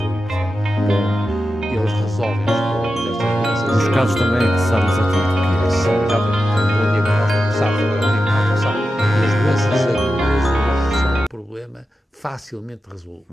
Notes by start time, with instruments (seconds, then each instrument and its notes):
Already playing: bass clarinet G#2, upright piano G#3 C4 D#4, analog synth pad C4 D#4 G#4 D#5
0.29 bass clarinet F#2, clean electric guitar C4
0.53 bass clarinet G#2, analog synth pad F#3
0.66 clean electric guitar D#4
0.77 upright piano G#3 C4 D#4
0.90 clean electric guitar F4
1.26 bass clarinet D#2
1.63 clean electric guitar D#4
1.75 bass clarinet G#2
1.87 clean electric guitar D#4
2.23 bass clarinet G#2, clean electric guitar C4
2.47 bass clarinet A#2, upright piano A#2 A#3 C#4 F4 A#4 C#5, analog synth pad C#3 F3 A#3 F4, clean electric guitar F4, violin section F4 F5, glockenspiel C#6
2.71 upright piano A#3 C#4 F4 A#4 C#5
2.84 clean electric guitar C#4
2.95 upright piano A#3 C#4 F4 A#4 C#5, glockenspiel C#6
3.19 bass clarinet A#2, upright piano A#3 C#4 F4 A#4 C5, clean electric guitar A#3
3.43 upright piano A#3 C#4 F4 A#4 C#5, clean electric guitar C#4, glockenspiel F6
3.67 bass clarinet G#2, upright piano A#3 C#4 F4 A#4 C#5, glockenspiel D#6
3.80 clean electric guitar A#3
3.91 upright piano A#3 C#4 F4 A#4 C5, clean electric guitar C#4
4.16 bass clarinet F2, upright piano A#3 C#4 F4 A#4 C#5, clean electric guitar F4, glockenspiel F6
4.39 bass clarinet F#2, analog synth pad F#3 F#4, upright piano A#3 C#4 F#4 A#4 C#5, clean electric guitar D#4, violin section F#4 F#5, glockenspiel F#6
4.63 upright piano A#3 C#4 F#4 A#4 C#5
4.77 clean electric guitar C#4
4.88 upright piano A#3 C#4 F#4 A#4 C5, glockenspiel D#6
5.12 bass clarinet F#2, upright piano A#3 C#4 F#4 A#4 D#5, clean electric guitar A#3, glockenspiel C#6
5.36 upright piano A#3 C#4 F#4 A#4 C#5, clean electric guitar C#4
5.60 upright piano A#3 C#4 F#4 A#4 D#5
5.73 clean electric guitar A#3
5.84 bass clarinet A#2, upright piano A#3 C#4 F#4 A#4 C#5, clean electric guitar C#4
6.08 bass clarinet G#2, upright piano G#2 A#3 D#4 G#4 A#4 D#5, analog synth pad A#2 D#3 G#3 D#4, clean electric guitar F4, violin section G#4 G#5, glockenspiel D#6
6.33 clean electric guitar F4
6.56 upright piano A#3 D#4 G#4 A#4 D#5, glockenspiel F6
6.69 clean electric guitar D#4
6.80 upright piano A#3 D#4 G#4 A#4 D#5
7.05 bass clarinet G#2, upright piano A#3 D#4 G#4 A#4 D#5, clean electric guitar C#4, violin section C5 C6, glockenspiel F#6
7.29 upright piano A#3 D#4 G#4 A#4 D#5, clean electric guitar D#4, glockenspiel G#6
7.53 bass clarinet G#2, upright piano A#3 D#4 G#4 A#4 D#5
7.66 clean electric guitar C#4
7.77 upright piano A#3 D#4 G#4 A#4 C#5, clean electric guitar D#4
8.02 upright piano G#2 C4 F4 G#4 C5 F5, bass clarinet G#2, analog synth pad C3 F3 F4, clean electric guitar F4, violin section A#4 A#5, glockenspiel F6
8.26 bass clarinet G#2, clean electric guitar F4
8.50 upright piano C4 F4 G#4 C5 F5
8.62 clean electric guitar C4
8.74 upright piano C4 F4 G#4 C5 G#5
8.98 bass clarinet G#2, clean electric guitar A#3, upright piano C4 F4 G#4 C5 F5, glockenspiel F6
9.22 upright piano C4 F4 G#4 C5 F5, clean electric guitar C4
9.46 upright piano C4 F4 G#4 C5 F5, violin section G#4 G#5
9.58 clean electric guitar D#4
9.71 bass clarinet C3, upright piano C4 F4 G#4 C5 D#5, clean electric guitar F4
9.94 bass clarinet D#2, upright piano C4 F4 G#4 C5 F5, clean electric guitar D#4, glockenspiel C#6
10.19 bass clarinet C#2, upright piano C#3 C#4 F4 G#4 C#5 F5, analog synth pad C#3, clean electric guitar F4, violin section A#4 A#5
10.43 upright piano C#4 F4 G#4 C#5 G#5, glockenspiel D#6
10.55 clean electric guitar C#4
10.67 upright piano C#4 F4 G#4 C#5 F5
10.91 bass clarinet C#2, clean electric guitar A#3, upright piano C#4 F4 G#4 C#5 F5, glockenspiel F6
11.15 upright piano C#4 F4 G#4 C#5 G#5, clean electric guitar C#4